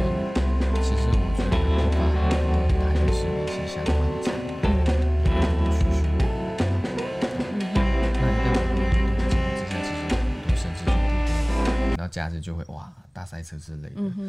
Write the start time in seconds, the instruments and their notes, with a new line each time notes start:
Already playing: clean electric guitar G3 C4 E4 C5, synth drone C4, analog synth pad A4 C6
0.35 sub bass C2, snare, ride
0.60 snare
0.74 clean electric guitar A4, ride
0.98 ride
1.13 sub bass G1, kick, ride
1.39 snare
1.51 sub bass D2, clean electric guitar F#3 A3 C4 E4 A4, analog synth pad F#4 D5, kick, ride
1.77 snare
1.92 ride
2.13 clean electric guitar F#3 A3 C4 F#4
2.30 clean electric guitar C5, snare, ride
2.54 ride
2.69 kick, ride
2.95 snare
3.08 clean electric guitar A4, kick, ride
3.47 ride
3.86 sub bass D2, clean electric guitar A4, snare, ride
4.25 snare, ride
4.49 ride
4.63 sub bass D2, clean electric guitar F#3 A3 C4 A4 C5, analog synth pad E5, kick, ride
4.86 snare, ride
5.02 ride
5.25 clean electric guitar F#3 A3 C4 E4, kick, ride
5.41 clean electric guitar A4, snare, ride
5.66 ride
5.80 kick, ride
6.04 ride
6.19 clean electric guitar A4, kick, ride
6.58 sub bass F#2, snare, ride
6.84 snare
6.97 clean electric guitar C5, ride
7.21 snare, ride
7.39 snare
7.60 ride
7.75 sub bass A1, clean electric guitar G3 C4 E4 B4, cello C4, kick, ride
8.02 snare
8.14 cello C4, ride
8.37 clean electric guitar G3 C4 F#4 B4
8.54 snare, ride
8.77 cello C4, ride
8.92 kick, ride
9.17 cello C4, snare
9.31 kick, ride
9.71 cello D4, ride
10.09 sub bass A1, snare, ride
10.49 kick, ride
10.87 sub bass A1, clean electric guitar G3 B3 C4 G4, cello D4, kick, ride
11.26 open hi-hat
11.49 clean electric guitar G3 C4 E4 B4
11.65 cello C4, snare, ride
11.91 snare